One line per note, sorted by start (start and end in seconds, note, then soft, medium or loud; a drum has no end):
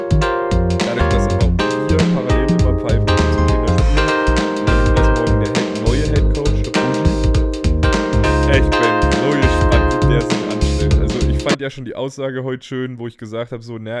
0.00 0.11 F4 medium
0.00 0.11 G4 medium
0.00 0.11 A#4 medium
0.00 0.11 C#5 loud
0.11 0.19 D#3 medium
0.11 kick medium
0.11 closed hi-hat medium
0.21 0.79 F4 medium
0.21 0.79 G4 medium
0.21 0.79 A#4 medium
0.21 0.79 C5 loud
0.21 closed hi-hat medium
0.51 0.74 F2 medium
0.51 kick medium
0.51 closed hi-hat medium
0.70 closed hi-hat medium
0.80 snare loud
0.80 clap medium
0.80 closed hi-hat medium
0.99 1.08 D#2 loud
0.99 1.40 F4 medium
0.99 1.40 G4 medium
0.99 1.41 A#4 medium
0.99 1.41 C#5 loud
1.11 1.25 G2 medium
1.11 kick medium
1.11 closed hi-hat medium
1.30 1.38 F#2 medium
1.30 closed hi-hat medium
1.41 1.55 F2 loud
1.41 kick loud
1.41 closed hi-hat medium
1.59 2.14 D#4 loud
1.59 2.14 G4 medium
1.59 2.15 G#4 medium
1.59 2.15 C5 loud
1.59 snare medium
1.71 closed hi-hat medium
1.89 1.98 F2 medium
1.89 closed hi-hat medium
2.00 2.14 F3 loud
2.00 snare loud
2.00 clap medium
2.00 closed hi-hat medium
2.29 2.86 D#4 medium
2.29 2.87 G4 medium
2.29 2.87 G#4 medium
2.29 2.87 D#5 medium
2.29 muted fingered electric bass stroke soft
2.29 kick medium
2.29 closed hi-hat medium
2.48 2.57 F3 medium
2.48 closed hi-hat soft
2.59 2.74 F2 medium
2.59 kick loud
2.59 closed hi-hat medium
2.89 3.03 G#2 loud
2.89 kick medium
2.89 closed hi-hat medium
3.07 3.16 F2 medium
3.07 3.49 D#4 medium
3.07 3.49 G4 medium
3.07 3.49 G#4 medium
3.07 3.19 C5 loud
3.07 closed hi-hat soft
3.18 3.33 D#2 medium
3.18 snare loud
3.18 clap medium
3.18 closed hi-hat medium
3.38 3.46 D#2 medium
3.38 3.48 G5 medium
3.38 3.48 C6 medium
3.48 3.67 D#5 medium
3.48 3.67 G#5 medium
3.48 kick medium
3.48 closed hi-hat medium
3.68 3.76 F2 medium
3.68 3.96 C5 medium
3.68 3.96 F5 medium
3.68 closed hi-hat medium
3.78 4.01 G#1 loud
3.78 kick loud
3.78 closed hi-hat medium
3.78 crash medium
3.78 cowbell medium
3.97 4.05 D#4 loud
3.97 4.05 G4 medium
3.97 4.06 A#4 medium
3.97 4.06 C5 loud
3.97 closed hi-hat medium
4.08 4.56 D#4 medium
4.08 4.57 G4 medium
4.08 4.57 A#4 medium
4.08 4.57 C5 loud
4.08 closed hi-hat medium
4.08 cowbell medium
4.27 4.35 A#1 medium
4.27 closed hi-hat medium
4.37 snare loud
4.37 clap medium
4.37 closed hi-hat medium
4.37 cowbell medium
4.56 closed hi-hat medium
4.67 4.90 G#1 medium
4.67 4.92 D#4 medium
4.67 4.92 G4 medium
4.67 4.92 A#4 medium
4.67 4.92 C5 medium
4.67 kick medium
4.67 open hi-hat medium
4.86 kick medium
4.86 closed hi-hat medium
4.96 5.11 G#1 medium
4.96 5.87 D#4 medium
4.96 5.87 G4 medium
4.96 5.87 A#4 medium
4.96 5.06 B4 medium
4.96 kick loud
4.96 closed hi-hat medium
4.96 cowbell medium
5.04 5.90 C5 medium
5.16 closed hi-hat medium
5.27 5.41 G#2 loud
5.27 kick medium
5.27 closed hi-hat medium
5.45 closed hi-hat soft
5.56 snare loud
5.56 clap medium
5.56 closed hi-hat medium
5.56 cowbell medium
5.75 closed hi-hat medium
5.86 6.00 G#1 loud
5.86 open hi-hat medium
6.05 6.13 A1 medium
6.05 closed hi-hat medium
6.16 6.30 G#1 loud
6.16 kick loud
6.16 closed hi-hat medium
6.16 cowbell medium
6.35 closed hi-hat medium
6.45 6.60 G1 medium
6.45 closed hi-hat medium
6.45 cowbell medium
6.64 closed hi-hat medium
6.75 7.56 D#4 medium
6.75 7.57 G4 medium
6.75 7.57 A#4 medium
6.75 7.57 C5 medium
6.75 snare loud
6.75 clap medium
6.75 closed hi-hat medium
6.75 cowbell medium
6.94 closed hi-hat medium
7.05 7.27 G#1 medium
7.05 kick medium
7.05 open hi-hat medium
7.24 kick medium
7.24 closed hi-hat medium
7.34 kick loud
7.34 closed hi-hat medium
7.34 cowbell medium
7.54 closed hi-hat medium
7.64 7.87 D#2 loud
7.64 kick medium
7.64 closed hi-hat medium
7.83 8.16 D#4 medium
7.83 8.16 G4 medium
7.83 8.16 A#4 medium
7.83 8.16 C5 loud
7.83 kick medium
7.83 closed hi-hat soft
7.93 snare loud
7.93 clap medium
7.93 closed hi-hat medium
7.93 cowbell medium
8.13 8.21 G#2 loud
8.13 kick medium
8.13 closed hi-hat medium
8.23 8.69 C#2 loud
8.23 8.61 D#4 loud
8.23 8.61 F4 medium
8.23 8.61 G#4 medium
8.23 8.61 C5 loud
8.23 open hi-hat medium
8.43 closed hi-hat medium
8.54 kick loud
8.54 closed hi-hat medium
8.54 cowbell medium
8.72 8.80 D#4 loud
8.72 8.81 F4 medium
8.72 8.81 G#4 medium
8.72 8.81 C5 loud
8.72 closed hi-hat medium
8.83 9.32 D#4 medium
8.83 9.32 F4 medium
8.83 9.32 G#4 medium
8.83 9.32 C5 medium
8.83 closed hi-hat medium
8.83 cowbell medium
9.02 9.10 C#2 medium
9.02 closed hi-hat medium
9.12 snare loud
9.12 clap medium
9.12 closed hi-hat medium
9.12 cowbell medium
9.31 closed hi-hat soft
9.42 9.65 D#2 medium
9.42 9.67 D#4 medium
9.42 9.67 F4 medium
9.42 9.67 G#4 medium
9.42 9.67 C5 medium
9.42 kick medium
9.42 open hi-hat medium
9.61 kick medium
9.61 closed hi-hat medium
9.72 9.87 C#2 medium
9.72 10.62 D#4 medium
9.72 10.62 F4 medium
9.72 10.62 G#4 medium
9.72 10.63 C5 medium
9.72 kick loud
9.72 closed hi-hat medium
9.72 cowbell medium
9.91 closed hi-hat medium
10.02 10.16 C#3 loud
10.02 kick medium
10.02 closed hi-hat medium
10.21 closed hi-hat soft
10.31 snare loud
10.31 clap medium
10.31 closed hi-hat medium
10.31 cowbell medium
10.51 closed hi-hat medium
10.61 10.76 C#2 loud
10.61 open hi-hat medium
10.80 10.89 D2 loud
10.80 closed hi-hat medium
10.91 11.05 C#2 loud
10.91 kick loud
10.91 closed hi-hat medium
10.91 cowbell medium
11.10 snare medium
11.10 closed hi-hat medium
11.21 11.35 C#2 medium
11.21 closed hi-hat medium
11.39 closed hi-hat medium
11.50 11.55 D#4 medium
11.50 11.55 F4 medium
11.50 11.55 G#4 medium
11.50 11.55 C#5 loud
11.50 snare loud
11.50 clap medium
11.50 closed hi-hat medium
11.50 cowbell medium